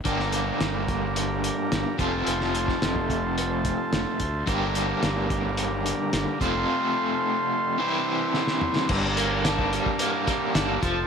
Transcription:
<<
  \new Staff \with { instrumentName = "Transistor combo organ" } { \time 4/4 \key g \dorian \tempo 4 = 109 << { bes''2.~ bes''8 a''8~ | a''1 | bes''2.~ bes''8 c'''8~ | c'''1 |
bes''2.~ bes''8 a''8 | } \\ { <g' bes' d''>2.~ <g' bes' d''>8 <f' a' c''>8~ | <f' a' c''>1 | <g' bes' d''>2.~ <g' bes' d''>8 <a' c'' f''>8~ | <a' c'' f''>2 <g' c'' e''>2 |
<g' bes' d''>2.~ <g' bes' d''>8 <f' a' c''>8 | } >> }
  \new Staff \with { instrumentName = "Overdriven electric guitar" } { \clef bass \time 4/4 \key g \dorian <g, d g bes d' g'>2.~ <g, d g bes d' g'>8 <f, c f a c' f'>8~ | <f, c f a c' f'>2.~ <f, c f a c' f'>8 r8 | <g, d g bes d' g'>2.~ <g, d g bes d' g'>8 <f, c f a c' f'>8~ | <f, c f a c' f'>2 <c e g c' e'>2 |
g,8 bes8 d'8 g8 bes8 g8 d'8 f8 | }
  \new Staff \with { instrumentName = "Fingered electric bass" } { \clef bass \time 4/4 \key g \dorian g,,4 g,,2 g,,16 r16 f,,8 | f,,4 f,,2 f,,16 r16 d,8 | g,,4 g,,2 g,,16 r16 f,,8 | r1 |
g,,2 r4 g,,8 f,,8 | }
  \new DrumStaff \with { instrumentName = "Drums" } \drummode { \time 4/4 <hh bd>16 sn16 hh8 <hh sn>8 <hh bd>8 hh8 hh8 <hh sn>8 <hh bd>8 | hh16 sn16 hh16 <bd sn>16 <hh sn>16 bd16 <hh bd>8 hh8 <hh bd>8 <hh sn>8 <hh bd>8 | <hh bd>8 hh8 <hh sn>8 <hh bd>8 hh8 hh8 <hh sn>8 <hh bd>8 | r4 r4 r4 sn16 sn16 toml16 sn16 |
<cymc bd>8 hh8 <hh sn>16 bd16 hh16 bd16 hh8 <hh bd>8 <hh sn>8 <hh bd>8 | }
>>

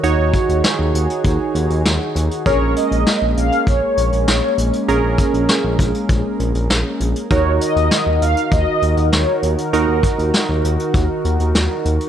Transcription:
<<
  \new Staff \with { instrumentName = "Analog polysynth" } { \time 4/4 \key ees \dorian \tempo 4 = 99 r1 | des''8 ees''4 f''8 des''4 des''8. r16 | r1 | des''8 ees''4 f''8 ees''4 des''8. r16 |
r1 | }
  \new Staff \with { instrumentName = "Synth keys" } { \time 4/4 \key ees \dorian <ees' ges' des''>1 | <des' aes' bes'>1 | <des' aes' bes'>1 | <ees' ges' bes'>1 |
<ees' ges' bes'>1 | }
  \new Staff \with { instrumentName = "Analog synth pad" } { \time 4/4 \key ees \dorian <ees ees' ges' aes'>1 | <aes bes des'>1~ | <aes bes des'>1 | <ees ees' ges' bes'>1~ |
<ees ees' ges' bes'>1 | }
  \new Staff \with { instrumentName = "Analog synth bass" } { \clef bass \time 4/4 \key ees \dorian ees,16 ees,16 r16 ees,16 r16 ees,16 ees,16 r16 ees,16 r16 ees,16 ees,16 ees,16 r16 ees,16 r16 | bes,,16 bes,,16 r16 bes,,16 r16 bes,,16 bes,,16 r16 bes,,16 r16 bes,,16 bes,,16 bes,,16 r16 bes,,16 r16 | bes,,16 bes,,16 r16 bes,,16 r16 bes,,16 bes,,16 r16 bes,,16 r16 bes,,16 bes,,16 bes,,16 r16 bes,,16 r16 | ees,16 ees,16 r16 ees,16 r16 ees,16 ees,16 r16 ees,16 r16 ees,16 ees,16 r8 ees,16 r16 |
ees,16 ees,16 r16 ees,16 r16 ees,16 ees,16 r16 ees,16 r16 ees,16 ees,16 ees,16 r16 ees,16 r16 | }
  \new DrumStaff \with { instrumentName = "Drums" } \drummode { \time 4/4 hh8 <hh bd>16 hh16 <hh sn>8 hh16 hh16 <hh bd>8 hh16 hh16 <hh sn>8 hh16 hh16 | <hh bd>8 hh16 hh16 <hh sn>8 hh16 hh16 <hh bd>8 hh16 hh16 <hh sn>8 hh16 hh16 | hh8 <hh bd>16 hh16 <hh sn>8 <hh bd>16 hh16 <hh bd>8 hh16 hh16 <hh sn>8 hh16 hh16 | <hh bd>8 hh16 hh16 <hh sn>8 hh16 hh16 <hh bd>8 hh16 hh16 <hh sn>8 hh16 hh16 |
hh8 <hh bd>16 hh16 <hh sn>8 hh16 hh16 <hh bd>8 hh16 hh16 <hh sn>8 hh16 hh16 | }
>>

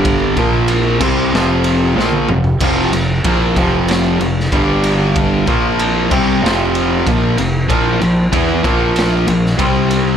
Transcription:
<<
  \new Staff \with { instrumentName = "Distorted electric guitar" } { \clef bass \time 4/4 \key f \major \tempo 4 = 94 <g, d g>8 <bes, f bes>4 <c g c'>8 <f, c f>4 <bes, f bes>8 <f, c>8 | <f, c f>8 <f, c>8 <bes, f bes>8 <f, c f>4 <f, c>8 <g, d g>4~ | <g, d g>8 <bes, f bes>4 <c g c'>8 <f, c f>4 <bes, f bes>8 <f, c>8 | <bes, f bes>8 <bes, f>8 <e b e'>8 <bes, f bes>4 <bes, f>8 <c g c'>4 | }
  \new Staff \with { instrumentName = "Picked electric bass" } { \clef bass \time 4/4 \key f \major g,,8 bes,,4 c,8 f,,4 bes,,8 f,,8 | f,,8 f,,8 bes,,8 f,,4 f,,8 g,,4~ | g,,8 bes,,4 c,8 f,,4 bes,,8 f,,8 | bes,,8 bes,,8 e,8 bes,,4 bes,,8 c,4 | }
  \new DrumStaff \with { instrumentName = "Drums" } \drummode { \time 4/4 <bd cymr>8 <bd cymr>8 cymr8 <cymc bd>8 sn8 cymr8 sn16 tommh16 toml16 tomfh16 | <cymc bd cymr>8 cymr8 <bd cymr>8 <bd cymr>8 <cymr sn>8 cymr16 sn16 <bd cymr>8 cymr8 | <bd cymr>8 <bd cymr>8 cymr8 <cymc bd>8 sn8 cymr8 <bd cymr>8 cymr8 | <bd cymr>8 cymr8 <bd cymr>8 <bd cymr>8 <cymr sn>8 cymr16 sn16 <bd cymr>8 cymr8 | }
>>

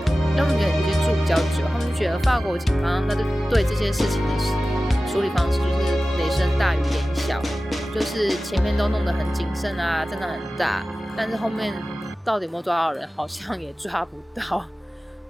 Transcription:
<<
  \new Staff \with { instrumentName = "String section" } { \time 6/8 \key des \major \tempo 4. = 42 << { ees''2~ ees''8 r8 | r8 aes'8 c''8 bes'4 aes'8 | des''2 r4 | r2. | } \\ { <g' bes'>2~ <g' bes'>8 r8 | r4. <ees' ges'>4. | <f' aes'>2 r4 | r2. | } >> }
  \new Staff \with { instrumentName = "Grand piano" } { \time 6/8 \key des \major <ges g des' f' c''>2. | <aes des' ees' ges'>4. <aes c' ges' bes'>4. | <aes des' f' c'''>2. | <aes des' f' c''>2. | }
  \new Staff \with { instrumentName = "Grand piano" } { \clef bass \time 6/8 \key des \major ees4. r4. | aes,4. aes,4. | des4. r4. | des,2. | }
  \new Staff \with { instrumentName = "Tonewheel organ" } { \time 6/8 \key des \major << { g'2. | aes'4. aes'4.~ | aes'2. | <f des' aes' c''>2. | } \\ { <des' c''>2. | <des' ees'>4. <bes c'>4. | <aes des'>2. | r2. | } >> }
  \new Staff \with { instrumentName = "Tonewheel organ" } { \clef bass \time 6/8 \key des \major f2. | ges2. | f2. | r2. | }
  \new Staff \with { instrumentName = "Fingered electric bass" } { \clef bass \time 6/8 \key des \major ees,4 ees,2 | aes,,4 aes,,8 aes,,4 r8 | des,4 des,2 | des,2. | }
  \new DrumStaff \with { instrumentName = "Drums" } \drummode { \time 6/8 <hh bd>8 hh8 hh8 <hh sn>8 hh8 <hh bd>8 | <hh bd>8 hh8 <hh bd sn>8 <hh sn>8 hh8 <hh bd>8 | <hh bd>8 hh8 hh8 sn16 sn16 sn16 sn16 sn16 sn16 | <cymc bd>4. r4. | }
>>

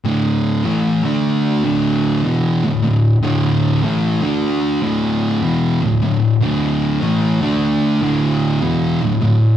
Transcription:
<<
  \new Staff \with { instrumentName = "Distorted electric guitar" } { \clef bass \time 4/4 \key c \mixolydian \tempo 4 = 75 <d, a, d>8. <a, e a>8 <d a d'>8. <d, a, d>8. <e, b, e>8 <d, a,>16 <d, a,>8 | <d, a, d>8. <a, e a>8 <d a d'>8. <d, a, d>8. <e, b, e>8 <d, a,>16 <d, a,>8 | <d, a, d>8. <a, e a>8 <d a d'>8. <d, a, d>8. <e, b, e>8 <d, a,>16 <d, a,>8 | }
  \new Staff \with { instrumentName = "Distorted electric guitar" } { \clef bass \time 4/4 \key c \mixolydian <d, a, d>8. <a, e a>8 <d a d'>8. <d, a, d>8. <e, b, e>8 <d, a,>16 <d, a,>8 | <d, a, d>8. <a, e a>8 <d a d'>8. <d, a, d>8. <e, b, e>8 <d, a,>16 <d, a,>8 | <d, a, d>8. <a, e a>8 <d a d'>8. <d, a, d>8. <e, b, e>8 <d, a,>16 <d, a,>8 | }
>>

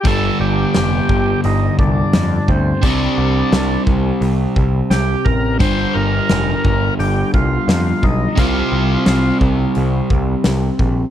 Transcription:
<<
  \new Staff \with { instrumentName = "Tonewheel organ" } { \time 4/4 \key g \minor \tempo 4 = 87 a'8 g'4. ees'8 d'4 c'8 | d'4. r4. g'8 bes'8 | c''8 bes'4. g'8 f'4 ees'8 | f'4. r2 r8 | }
  \new Staff \with { instrumentName = "Overdriven electric guitar" } { \clef bass \time 4/4 \key g \minor <g, d g>1 | <c g c'>1 | <g, d g>1 | <c g c'>1 | }
  \new Staff \with { instrumentName = "Picked electric bass" } { \clef bass \time 4/4 \key g \minor g,,8 g,,8 f,,8 g,,8 g,,8 c,8 f,8 d,8 | c,8 c,8 c,8 c,8 c,8 c,8 c,8 a,,8 | g,,8 g,,8 f,,8 g,,8 g,,8 c,8 f,8 b,,8 | c,8 c,8 c,8 c,8 c,8 c,8 c,8 bes,,8 | }
  \new DrumStaff \with { instrumentName = "Drums" } \drummode { \time 4/4 <hho bd>4 <hho sn>8 bd8 hho8 bd8 <hho sn>8 bd8 | <hho bd>4 <hho sn>8 bd8 hho8 bd8 <hho sn>8 bd8 | <hho bd>4 <hho sn>8 bd8 hho8 bd8 <hho sn>8 bd8 | <hho bd>4 <hho sn>8 bd8 hho8 bd8 <hho sn>8 bd8 | }
>>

